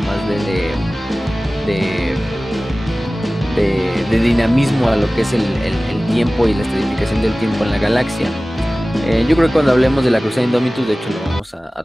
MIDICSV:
0, 0, Header, 1, 5, 480
1, 0, Start_track
1, 0, Tempo, 356506
1, 50, Time_signature, 4, 2, 24, 8
1, 15346, End_track
2, 0, Start_track
2, 0, Title_t, "Lead electric guitar"
2, 0, Program_c, 0, 29
2, 70, Note_on_c, 0, 64, 80
2, 429, Note_off_c, 0, 64, 0
2, 436, Note_on_c, 0, 61, 88
2, 759, Note_off_c, 0, 61, 0
2, 764, Note_on_c, 0, 59, 73
2, 1018, Note_off_c, 0, 59, 0
2, 1018, Note_on_c, 0, 61, 81
2, 1226, Note_off_c, 0, 61, 0
2, 1231, Note_on_c, 0, 60, 78
2, 1461, Note_off_c, 0, 60, 0
2, 1483, Note_on_c, 0, 57, 76
2, 1922, Note_off_c, 0, 57, 0
2, 1938, Note_on_c, 0, 57, 73
2, 3578, Note_off_c, 0, 57, 0
2, 3889, Note_on_c, 0, 59, 84
2, 4209, Note_off_c, 0, 59, 0
2, 4214, Note_on_c, 0, 57, 91
2, 4591, Note_off_c, 0, 57, 0
2, 4596, Note_on_c, 0, 59, 76
2, 4848, Note_off_c, 0, 59, 0
2, 4854, Note_on_c, 0, 60, 91
2, 5543, Note_on_c, 0, 61, 90
2, 5591, Note_off_c, 0, 60, 0
2, 5800, Note_off_c, 0, 61, 0
2, 5800, Note_on_c, 0, 64, 93
2, 6015, Note_off_c, 0, 64, 0
2, 6031, Note_on_c, 0, 64, 89
2, 6260, Note_off_c, 0, 64, 0
2, 6273, Note_on_c, 0, 66, 100
2, 6499, Note_on_c, 0, 64, 84
2, 6501, Note_off_c, 0, 66, 0
2, 6734, Note_off_c, 0, 64, 0
2, 6739, Note_on_c, 0, 60, 90
2, 7420, Note_off_c, 0, 60, 0
2, 7704, Note_on_c, 0, 59, 83
2, 8061, Note_off_c, 0, 59, 0
2, 8066, Note_on_c, 0, 57, 94
2, 8422, Note_off_c, 0, 57, 0
2, 8427, Note_on_c, 0, 59, 76
2, 8671, Note_off_c, 0, 59, 0
2, 8671, Note_on_c, 0, 60, 89
2, 9389, Note_on_c, 0, 61, 93
2, 9419, Note_off_c, 0, 60, 0
2, 9844, Note_off_c, 0, 61, 0
2, 9861, Note_on_c, 0, 61, 85
2, 11260, Note_off_c, 0, 61, 0
2, 11548, Note_on_c, 0, 64, 84
2, 11895, Note_off_c, 0, 64, 0
2, 11900, Note_on_c, 0, 61, 90
2, 12285, Note_off_c, 0, 61, 0
2, 12292, Note_on_c, 0, 59, 76
2, 12498, Note_off_c, 0, 59, 0
2, 12503, Note_on_c, 0, 55, 76
2, 14862, Note_off_c, 0, 55, 0
2, 15225, Note_on_c, 0, 71, 88
2, 15346, Note_off_c, 0, 71, 0
2, 15346, End_track
3, 0, Start_track
3, 0, Title_t, "Distorted electric guitar"
3, 0, Program_c, 1, 30
3, 25, Note_on_c, 1, 52, 85
3, 29, Note_on_c, 1, 45, 91
3, 36, Note_on_c, 1, 57, 90
3, 269, Note_off_c, 1, 52, 0
3, 271, Note_off_c, 1, 45, 0
3, 275, Note_off_c, 1, 57, 0
3, 291, Note_on_c, 1, 45, 54
3, 301, Note_on_c, 1, 52, 65
3, 481, Note_off_c, 1, 45, 0
3, 486, Note_off_c, 1, 52, 0
3, 531, Note_on_c, 1, 52, 69
3, 532, Note_on_c, 1, 45, 59
3, 721, Note_off_c, 1, 52, 0
3, 722, Note_off_c, 1, 45, 0
3, 767, Note_on_c, 1, 51, 79
3, 774, Note_on_c, 1, 58, 85
3, 786, Note_on_c, 1, 63, 81
3, 991, Note_off_c, 1, 51, 0
3, 997, Note_on_c, 1, 45, 58
3, 1002, Note_off_c, 1, 58, 0
3, 1008, Note_on_c, 1, 52, 64
3, 1009, Note_off_c, 1, 63, 0
3, 1193, Note_off_c, 1, 45, 0
3, 1199, Note_off_c, 1, 52, 0
3, 1245, Note_on_c, 1, 48, 80
3, 1254, Note_on_c, 1, 55, 84
3, 1268, Note_on_c, 1, 60, 92
3, 1690, Note_off_c, 1, 48, 0
3, 1696, Note_on_c, 1, 45, 74
3, 1712, Note_off_c, 1, 55, 0
3, 1714, Note_off_c, 1, 60, 0
3, 1717, Note_on_c, 1, 52, 83
3, 1720, Note_on_c, 1, 57, 90
3, 1942, Note_off_c, 1, 57, 0
3, 1944, Note_off_c, 1, 45, 0
3, 1952, Note_off_c, 1, 52, 0
3, 1952, Note_on_c, 1, 50, 84
3, 1958, Note_on_c, 1, 57, 95
3, 1971, Note_on_c, 1, 62, 92
3, 2192, Note_off_c, 1, 50, 0
3, 2194, Note_off_c, 1, 57, 0
3, 2201, Note_off_c, 1, 62, 0
3, 2215, Note_on_c, 1, 45, 58
3, 2225, Note_on_c, 1, 52, 63
3, 2403, Note_off_c, 1, 45, 0
3, 2407, Note_off_c, 1, 52, 0
3, 2447, Note_on_c, 1, 45, 85
3, 2450, Note_on_c, 1, 52, 90
3, 2466, Note_on_c, 1, 57, 101
3, 2676, Note_off_c, 1, 45, 0
3, 2680, Note_off_c, 1, 52, 0
3, 2682, Note_on_c, 1, 48, 75
3, 2689, Note_off_c, 1, 57, 0
3, 2697, Note_on_c, 1, 55, 83
3, 2697, Note_on_c, 1, 60, 93
3, 2900, Note_off_c, 1, 55, 0
3, 2901, Note_off_c, 1, 48, 0
3, 2905, Note_on_c, 1, 52, 94
3, 2907, Note_on_c, 1, 45, 87
3, 2913, Note_off_c, 1, 60, 0
3, 2918, Note_on_c, 1, 57, 99
3, 3148, Note_off_c, 1, 52, 0
3, 3149, Note_off_c, 1, 45, 0
3, 3154, Note_off_c, 1, 57, 0
3, 3160, Note_on_c, 1, 48, 85
3, 3168, Note_on_c, 1, 55, 88
3, 3179, Note_on_c, 1, 60, 99
3, 3629, Note_off_c, 1, 48, 0
3, 3634, Note_on_c, 1, 45, 81
3, 3636, Note_off_c, 1, 55, 0
3, 3642, Note_on_c, 1, 52, 85
3, 3645, Note_off_c, 1, 60, 0
3, 3653, Note_on_c, 1, 57, 90
3, 3847, Note_off_c, 1, 52, 0
3, 3850, Note_off_c, 1, 45, 0
3, 3858, Note_off_c, 1, 57, 0
3, 3863, Note_on_c, 1, 52, 85
3, 3867, Note_on_c, 1, 45, 91
3, 3874, Note_on_c, 1, 57, 105
3, 4099, Note_off_c, 1, 45, 0
3, 4100, Note_off_c, 1, 52, 0
3, 4113, Note_off_c, 1, 57, 0
3, 4115, Note_on_c, 1, 45, 67
3, 4116, Note_on_c, 1, 52, 69
3, 4312, Note_off_c, 1, 45, 0
3, 4312, Note_off_c, 1, 52, 0
3, 4361, Note_on_c, 1, 45, 58
3, 4361, Note_on_c, 1, 52, 67
3, 4555, Note_off_c, 1, 45, 0
3, 4555, Note_off_c, 1, 52, 0
3, 4596, Note_on_c, 1, 51, 79
3, 4602, Note_on_c, 1, 58, 91
3, 4614, Note_on_c, 1, 63, 87
3, 4833, Note_off_c, 1, 51, 0
3, 4836, Note_off_c, 1, 58, 0
3, 4842, Note_off_c, 1, 63, 0
3, 4842, Note_on_c, 1, 45, 58
3, 4845, Note_on_c, 1, 52, 65
3, 5035, Note_off_c, 1, 45, 0
3, 5037, Note_off_c, 1, 52, 0
3, 5074, Note_on_c, 1, 55, 90
3, 5082, Note_on_c, 1, 48, 80
3, 5090, Note_on_c, 1, 60, 99
3, 5533, Note_off_c, 1, 48, 0
3, 5539, Note_on_c, 1, 45, 81
3, 5550, Note_off_c, 1, 55, 0
3, 5556, Note_on_c, 1, 52, 75
3, 5560, Note_off_c, 1, 60, 0
3, 5568, Note_on_c, 1, 57, 87
3, 5784, Note_off_c, 1, 45, 0
3, 5792, Note_off_c, 1, 52, 0
3, 5799, Note_off_c, 1, 57, 0
3, 5802, Note_on_c, 1, 50, 83
3, 5815, Note_on_c, 1, 62, 101
3, 5816, Note_on_c, 1, 57, 88
3, 6036, Note_off_c, 1, 50, 0
3, 6041, Note_off_c, 1, 57, 0
3, 6041, Note_on_c, 1, 45, 63
3, 6042, Note_off_c, 1, 62, 0
3, 6047, Note_on_c, 1, 52, 71
3, 6235, Note_off_c, 1, 45, 0
3, 6237, Note_off_c, 1, 52, 0
3, 6281, Note_on_c, 1, 45, 84
3, 6295, Note_on_c, 1, 52, 80
3, 6302, Note_on_c, 1, 57, 95
3, 6484, Note_off_c, 1, 45, 0
3, 6486, Note_off_c, 1, 57, 0
3, 6489, Note_on_c, 1, 48, 86
3, 6492, Note_on_c, 1, 60, 94
3, 6497, Note_off_c, 1, 52, 0
3, 6503, Note_on_c, 1, 55, 87
3, 6716, Note_off_c, 1, 48, 0
3, 6722, Note_on_c, 1, 45, 88
3, 6726, Note_off_c, 1, 55, 0
3, 6726, Note_off_c, 1, 60, 0
3, 6731, Note_on_c, 1, 57, 88
3, 6732, Note_on_c, 1, 52, 86
3, 6962, Note_off_c, 1, 45, 0
3, 6967, Note_on_c, 1, 48, 78
3, 6971, Note_off_c, 1, 52, 0
3, 6976, Note_on_c, 1, 55, 87
3, 6980, Note_off_c, 1, 57, 0
3, 6986, Note_on_c, 1, 60, 94
3, 7438, Note_off_c, 1, 55, 0
3, 7440, Note_off_c, 1, 48, 0
3, 7440, Note_off_c, 1, 60, 0
3, 7443, Note_on_c, 1, 52, 81
3, 7445, Note_on_c, 1, 45, 77
3, 7446, Note_on_c, 1, 57, 84
3, 7674, Note_off_c, 1, 45, 0
3, 7678, Note_off_c, 1, 57, 0
3, 7686, Note_off_c, 1, 52, 0
3, 7690, Note_on_c, 1, 45, 89
3, 7694, Note_on_c, 1, 57, 107
3, 7702, Note_on_c, 1, 52, 94
3, 7913, Note_off_c, 1, 45, 0
3, 7917, Note_off_c, 1, 52, 0
3, 7930, Note_on_c, 1, 45, 61
3, 7933, Note_on_c, 1, 52, 70
3, 7941, Note_off_c, 1, 57, 0
3, 8138, Note_off_c, 1, 45, 0
3, 8140, Note_off_c, 1, 52, 0
3, 8170, Note_on_c, 1, 45, 65
3, 8184, Note_on_c, 1, 52, 67
3, 8379, Note_off_c, 1, 45, 0
3, 8386, Note_off_c, 1, 52, 0
3, 8439, Note_on_c, 1, 51, 87
3, 8450, Note_on_c, 1, 58, 87
3, 8456, Note_on_c, 1, 63, 94
3, 8668, Note_off_c, 1, 58, 0
3, 8669, Note_off_c, 1, 51, 0
3, 8673, Note_on_c, 1, 52, 68
3, 8674, Note_on_c, 1, 45, 59
3, 8682, Note_off_c, 1, 63, 0
3, 8870, Note_off_c, 1, 52, 0
3, 8871, Note_off_c, 1, 45, 0
3, 8923, Note_on_c, 1, 48, 85
3, 8929, Note_on_c, 1, 55, 83
3, 8935, Note_on_c, 1, 60, 98
3, 9366, Note_off_c, 1, 48, 0
3, 9371, Note_on_c, 1, 45, 80
3, 9377, Note_off_c, 1, 55, 0
3, 9381, Note_off_c, 1, 60, 0
3, 9382, Note_on_c, 1, 52, 82
3, 9386, Note_on_c, 1, 57, 84
3, 9606, Note_off_c, 1, 52, 0
3, 9617, Note_off_c, 1, 45, 0
3, 9622, Note_on_c, 1, 52, 85
3, 9626, Note_on_c, 1, 59, 101
3, 9628, Note_off_c, 1, 57, 0
3, 9634, Note_on_c, 1, 64, 98
3, 9845, Note_off_c, 1, 52, 0
3, 9855, Note_off_c, 1, 59, 0
3, 9857, Note_on_c, 1, 45, 80
3, 9861, Note_on_c, 1, 52, 90
3, 9866, Note_off_c, 1, 64, 0
3, 9871, Note_on_c, 1, 57, 90
3, 10097, Note_on_c, 1, 43, 87
3, 10104, Note_off_c, 1, 45, 0
3, 10105, Note_off_c, 1, 52, 0
3, 10111, Note_off_c, 1, 57, 0
3, 10118, Note_on_c, 1, 55, 95
3, 10120, Note_on_c, 1, 50, 99
3, 10336, Note_off_c, 1, 50, 0
3, 10338, Note_off_c, 1, 55, 0
3, 10341, Note_on_c, 1, 45, 75
3, 10344, Note_off_c, 1, 43, 0
3, 10344, Note_on_c, 1, 52, 93
3, 10347, Note_on_c, 1, 57, 97
3, 11067, Note_off_c, 1, 45, 0
3, 11068, Note_off_c, 1, 52, 0
3, 11069, Note_off_c, 1, 57, 0
3, 11090, Note_on_c, 1, 52, 81
3, 11090, Note_on_c, 1, 59, 83
3, 11097, Note_on_c, 1, 64, 96
3, 11521, Note_off_c, 1, 52, 0
3, 11527, Note_on_c, 1, 45, 91
3, 11539, Note_off_c, 1, 59, 0
3, 11541, Note_off_c, 1, 64, 0
3, 11544, Note_on_c, 1, 52, 92
3, 11547, Note_on_c, 1, 57, 102
3, 11780, Note_off_c, 1, 45, 0
3, 11788, Note_off_c, 1, 52, 0
3, 11790, Note_off_c, 1, 57, 0
3, 11796, Note_on_c, 1, 45, 62
3, 11807, Note_on_c, 1, 52, 62
3, 11994, Note_off_c, 1, 45, 0
3, 11999, Note_off_c, 1, 52, 0
3, 12045, Note_on_c, 1, 45, 61
3, 12050, Note_on_c, 1, 52, 70
3, 12239, Note_off_c, 1, 45, 0
3, 12241, Note_off_c, 1, 52, 0
3, 12282, Note_on_c, 1, 51, 79
3, 12290, Note_on_c, 1, 58, 96
3, 12290, Note_on_c, 1, 63, 92
3, 12508, Note_off_c, 1, 58, 0
3, 12513, Note_off_c, 1, 51, 0
3, 12514, Note_on_c, 1, 52, 67
3, 12518, Note_on_c, 1, 45, 63
3, 12522, Note_off_c, 1, 63, 0
3, 12713, Note_off_c, 1, 52, 0
3, 12715, Note_off_c, 1, 45, 0
3, 12751, Note_on_c, 1, 48, 79
3, 12761, Note_on_c, 1, 55, 90
3, 12766, Note_on_c, 1, 60, 98
3, 13229, Note_off_c, 1, 55, 0
3, 13231, Note_off_c, 1, 48, 0
3, 13234, Note_on_c, 1, 52, 88
3, 13237, Note_on_c, 1, 45, 82
3, 13241, Note_off_c, 1, 60, 0
3, 13255, Note_on_c, 1, 57, 88
3, 13475, Note_off_c, 1, 52, 0
3, 13476, Note_off_c, 1, 45, 0
3, 13485, Note_off_c, 1, 57, 0
3, 13502, Note_on_c, 1, 52, 87
3, 13514, Note_on_c, 1, 59, 99
3, 13514, Note_on_c, 1, 64, 102
3, 13708, Note_off_c, 1, 52, 0
3, 13719, Note_off_c, 1, 59, 0
3, 13719, Note_off_c, 1, 64, 0
3, 13721, Note_on_c, 1, 45, 81
3, 13724, Note_on_c, 1, 52, 87
3, 13725, Note_on_c, 1, 57, 96
3, 13958, Note_off_c, 1, 45, 0
3, 13959, Note_off_c, 1, 52, 0
3, 13960, Note_off_c, 1, 57, 0
3, 13974, Note_on_c, 1, 50, 97
3, 13976, Note_on_c, 1, 43, 90
3, 13984, Note_on_c, 1, 55, 99
3, 14205, Note_off_c, 1, 43, 0
3, 14205, Note_off_c, 1, 50, 0
3, 14210, Note_off_c, 1, 55, 0
3, 14217, Note_on_c, 1, 52, 88
3, 14218, Note_on_c, 1, 45, 86
3, 14228, Note_on_c, 1, 57, 94
3, 14880, Note_off_c, 1, 52, 0
3, 14891, Note_off_c, 1, 45, 0
3, 14897, Note_on_c, 1, 52, 77
3, 14908, Note_off_c, 1, 57, 0
3, 14912, Note_on_c, 1, 59, 87
3, 14913, Note_on_c, 1, 64, 96
3, 15346, Note_off_c, 1, 52, 0
3, 15346, Note_off_c, 1, 59, 0
3, 15346, Note_off_c, 1, 64, 0
3, 15346, End_track
4, 0, Start_track
4, 0, Title_t, "Picked electric bass"
4, 0, Program_c, 2, 34
4, 36, Note_on_c, 2, 33, 81
4, 265, Note_off_c, 2, 33, 0
4, 286, Note_on_c, 2, 33, 74
4, 510, Note_off_c, 2, 33, 0
4, 522, Note_on_c, 2, 33, 76
4, 748, Note_off_c, 2, 33, 0
4, 757, Note_on_c, 2, 39, 88
4, 984, Note_off_c, 2, 39, 0
4, 999, Note_on_c, 2, 33, 77
4, 1225, Note_off_c, 2, 33, 0
4, 1231, Note_on_c, 2, 36, 89
4, 1684, Note_off_c, 2, 36, 0
4, 1717, Note_on_c, 2, 33, 95
4, 1930, Note_off_c, 2, 33, 0
4, 1938, Note_on_c, 2, 38, 82
4, 2174, Note_off_c, 2, 38, 0
4, 2187, Note_on_c, 2, 33, 75
4, 2419, Note_off_c, 2, 33, 0
4, 2436, Note_on_c, 2, 33, 93
4, 2660, Note_off_c, 2, 33, 0
4, 2668, Note_on_c, 2, 36, 90
4, 2892, Note_off_c, 2, 36, 0
4, 2900, Note_on_c, 2, 33, 89
4, 3135, Note_off_c, 2, 33, 0
4, 3146, Note_on_c, 2, 36, 86
4, 3601, Note_off_c, 2, 36, 0
4, 3634, Note_on_c, 2, 33, 96
4, 3852, Note_off_c, 2, 33, 0
4, 3860, Note_on_c, 2, 33, 88
4, 4095, Note_off_c, 2, 33, 0
4, 4125, Note_on_c, 2, 33, 78
4, 4348, Note_off_c, 2, 33, 0
4, 4357, Note_on_c, 2, 33, 75
4, 4584, Note_off_c, 2, 33, 0
4, 4595, Note_on_c, 2, 39, 88
4, 4823, Note_off_c, 2, 39, 0
4, 4836, Note_on_c, 2, 33, 76
4, 5057, Note_off_c, 2, 33, 0
4, 5065, Note_on_c, 2, 36, 81
4, 5520, Note_off_c, 2, 36, 0
4, 5568, Note_on_c, 2, 33, 89
4, 5789, Note_off_c, 2, 33, 0
4, 5799, Note_on_c, 2, 38, 82
4, 6025, Note_off_c, 2, 38, 0
4, 6046, Note_on_c, 2, 33, 72
4, 6268, Note_off_c, 2, 33, 0
4, 6281, Note_on_c, 2, 33, 89
4, 6505, Note_off_c, 2, 33, 0
4, 6516, Note_on_c, 2, 36, 85
4, 6743, Note_off_c, 2, 36, 0
4, 6751, Note_on_c, 2, 33, 87
4, 6980, Note_off_c, 2, 33, 0
4, 7000, Note_on_c, 2, 36, 82
4, 7448, Note_off_c, 2, 36, 0
4, 7472, Note_on_c, 2, 33, 91
4, 7700, Note_off_c, 2, 33, 0
4, 7727, Note_on_c, 2, 33, 87
4, 7948, Note_off_c, 2, 33, 0
4, 7957, Note_on_c, 2, 33, 76
4, 8183, Note_off_c, 2, 33, 0
4, 8197, Note_on_c, 2, 33, 77
4, 8423, Note_off_c, 2, 33, 0
4, 8444, Note_on_c, 2, 39, 85
4, 8667, Note_off_c, 2, 39, 0
4, 8672, Note_on_c, 2, 33, 75
4, 8901, Note_off_c, 2, 33, 0
4, 8911, Note_on_c, 2, 36, 88
4, 9364, Note_off_c, 2, 36, 0
4, 9397, Note_on_c, 2, 33, 99
4, 9623, Note_off_c, 2, 33, 0
4, 9632, Note_on_c, 2, 40, 92
4, 9858, Note_off_c, 2, 40, 0
4, 9866, Note_on_c, 2, 33, 97
4, 10098, Note_off_c, 2, 33, 0
4, 10112, Note_on_c, 2, 31, 87
4, 10341, Note_off_c, 2, 31, 0
4, 10361, Note_on_c, 2, 33, 82
4, 11033, Note_off_c, 2, 33, 0
4, 11067, Note_on_c, 2, 40, 88
4, 11523, Note_off_c, 2, 40, 0
4, 11557, Note_on_c, 2, 33, 87
4, 11785, Note_off_c, 2, 33, 0
4, 11796, Note_on_c, 2, 33, 78
4, 12025, Note_off_c, 2, 33, 0
4, 12039, Note_on_c, 2, 33, 77
4, 12266, Note_off_c, 2, 33, 0
4, 12274, Note_on_c, 2, 39, 93
4, 12504, Note_off_c, 2, 39, 0
4, 12525, Note_on_c, 2, 33, 83
4, 12750, Note_off_c, 2, 33, 0
4, 12770, Note_on_c, 2, 36, 85
4, 13217, Note_off_c, 2, 36, 0
4, 13258, Note_on_c, 2, 33, 95
4, 13477, Note_off_c, 2, 33, 0
4, 15346, End_track
5, 0, Start_track
5, 0, Title_t, "Drums"
5, 29, Note_on_c, 9, 49, 92
5, 37, Note_on_c, 9, 36, 93
5, 164, Note_off_c, 9, 49, 0
5, 171, Note_off_c, 9, 36, 0
5, 508, Note_on_c, 9, 46, 52
5, 520, Note_on_c, 9, 38, 102
5, 642, Note_off_c, 9, 46, 0
5, 654, Note_off_c, 9, 38, 0
5, 756, Note_on_c, 9, 36, 99
5, 891, Note_off_c, 9, 36, 0
5, 996, Note_on_c, 9, 36, 84
5, 1000, Note_on_c, 9, 46, 45
5, 1131, Note_off_c, 9, 36, 0
5, 1134, Note_off_c, 9, 46, 0
5, 1469, Note_on_c, 9, 46, 42
5, 1482, Note_on_c, 9, 38, 98
5, 1604, Note_off_c, 9, 46, 0
5, 1616, Note_off_c, 9, 38, 0
5, 1710, Note_on_c, 9, 36, 100
5, 1845, Note_off_c, 9, 36, 0
5, 1937, Note_on_c, 9, 46, 50
5, 1948, Note_on_c, 9, 36, 104
5, 2071, Note_off_c, 9, 46, 0
5, 2082, Note_off_c, 9, 36, 0
5, 2426, Note_on_c, 9, 46, 49
5, 2438, Note_on_c, 9, 38, 107
5, 2561, Note_off_c, 9, 46, 0
5, 2573, Note_off_c, 9, 38, 0
5, 2669, Note_on_c, 9, 36, 101
5, 2803, Note_off_c, 9, 36, 0
5, 2906, Note_on_c, 9, 46, 49
5, 2907, Note_on_c, 9, 36, 99
5, 3040, Note_off_c, 9, 46, 0
5, 3042, Note_off_c, 9, 36, 0
5, 3379, Note_on_c, 9, 46, 50
5, 3391, Note_on_c, 9, 38, 99
5, 3514, Note_off_c, 9, 46, 0
5, 3526, Note_off_c, 9, 38, 0
5, 3631, Note_on_c, 9, 36, 103
5, 3766, Note_off_c, 9, 36, 0
5, 3858, Note_on_c, 9, 46, 52
5, 3868, Note_on_c, 9, 36, 105
5, 3992, Note_off_c, 9, 46, 0
5, 4003, Note_off_c, 9, 36, 0
5, 4345, Note_on_c, 9, 46, 52
5, 4357, Note_on_c, 9, 38, 111
5, 4479, Note_off_c, 9, 46, 0
5, 4492, Note_off_c, 9, 38, 0
5, 4595, Note_on_c, 9, 36, 92
5, 4729, Note_off_c, 9, 36, 0
5, 4838, Note_on_c, 9, 36, 86
5, 4840, Note_on_c, 9, 46, 53
5, 4973, Note_off_c, 9, 36, 0
5, 4974, Note_off_c, 9, 46, 0
5, 5311, Note_on_c, 9, 46, 42
5, 5324, Note_on_c, 9, 38, 98
5, 5446, Note_off_c, 9, 46, 0
5, 5458, Note_off_c, 9, 38, 0
5, 5560, Note_on_c, 9, 36, 103
5, 5695, Note_off_c, 9, 36, 0
5, 5793, Note_on_c, 9, 46, 46
5, 5801, Note_on_c, 9, 36, 101
5, 5928, Note_off_c, 9, 46, 0
5, 5935, Note_off_c, 9, 36, 0
5, 6273, Note_on_c, 9, 46, 48
5, 6285, Note_on_c, 9, 38, 107
5, 6408, Note_off_c, 9, 46, 0
5, 6420, Note_off_c, 9, 38, 0
5, 6521, Note_on_c, 9, 36, 99
5, 6656, Note_off_c, 9, 36, 0
5, 6760, Note_on_c, 9, 36, 107
5, 6766, Note_on_c, 9, 46, 47
5, 6894, Note_off_c, 9, 36, 0
5, 6901, Note_off_c, 9, 46, 0
5, 7230, Note_on_c, 9, 46, 48
5, 7242, Note_on_c, 9, 38, 97
5, 7365, Note_off_c, 9, 46, 0
5, 7377, Note_off_c, 9, 38, 0
5, 7476, Note_on_c, 9, 36, 98
5, 7611, Note_off_c, 9, 36, 0
5, 7719, Note_on_c, 9, 36, 97
5, 7726, Note_on_c, 9, 46, 50
5, 7854, Note_off_c, 9, 36, 0
5, 7860, Note_off_c, 9, 46, 0
5, 8190, Note_on_c, 9, 46, 57
5, 8202, Note_on_c, 9, 38, 112
5, 8324, Note_off_c, 9, 46, 0
5, 8337, Note_off_c, 9, 38, 0
5, 8439, Note_on_c, 9, 36, 99
5, 8573, Note_off_c, 9, 36, 0
5, 8675, Note_on_c, 9, 36, 93
5, 8679, Note_on_c, 9, 46, 54
5, 8810, Note_off_c, 9, 36, 0
5, 8814, Note_off_c, 9, 46, 0
5, 9149, Note_on_c, 9, 46, 45
5, 9161, Note_on_c, 9, 38, 97
5, 9283, Note_off_c, 9, 46, 0
5, 9295, Note_off_c, 9, 38, 0
5, 9397, Note_on_c, 9, 36, 89
5, 9532, Note_off_c, 9, 36, 0
5, 9637, Note_on_c, 9, 36, 110
5, 9638, Note_on_c, 9, 46, 49
5, 9772, Note_off_c, 9, 36, 0
5, 9773, Note_off_c, 9, 46, 0
5, 10117, Note_on_c, 9, 46, 46
5, 10129, Note_on_c, 9, 38, 113
5, 10251, Note_off_c, 9, 46, 0
5, 10263, Note_off_c, 9, 38, 0
5, 10357, Note_on_c, 9, 36, 93
5, 10491, Note_off_c, 9, 36, 0
5, 10597, Note_on_c, 9, 46, 49
5, 10732, Note_off_c, 9, 46, 0
5, 11074, Note_on_c, 9, 46, 48
5, 11086, Note_on_c, 9, 38, 102
5, 11209, Note_off_c, 9, 46, 0
5, 11221, Note_off_c, 9, 38, 0
5, 11556, Note_on_c, 9, 36, 112
5, 11564, Note_on_c, 9, 46, 56
5, 11690, Note_off_c, 9, 36, 0
5, 11698, Note_off_c, 9, 46, 0
5, 12034, Note_on_c, 9, 46, 52
5, 12046, Note_on_c, 9, 38, 110
5, 12169, Note_off_c, 9, 46, 0
5, 12181, Note_off_c, 9, 38, 0
5, 12278, Note_on_c, 9, 36, 108
5, 12413, Note_off_c, 9, 36, 0
5, 12524, Note_on_c, 9, 36, 87
5, 12526, Note_on_c, 9, 46, 49
5, 12659, Note_off_c, 9, 36, 0
5, 12661, Note_off_c, 9, 46, 0
5, 13005, Note_on_c, 9, 46, 48
5, 13017, Note_on_c, 9, 38, 108
5, 13140, Note_off_c, 9, 46, 0
5, 13152, Note_off_c, 9, 38, 0
5, 13251, Note_on_c, 9, 36, 102
5, 13385, Note_off_c, 9, 36, 0
5, 14938, Note_on_c, 9, 38, 55
5, 15072, Note_off_c, 9, 38, 0
5, 15157, Note_on_c, 9, 43, 76
5, 15291, Note_off_c, 9, 43, 0
5, 15346, End_track
0, 0, End_of_file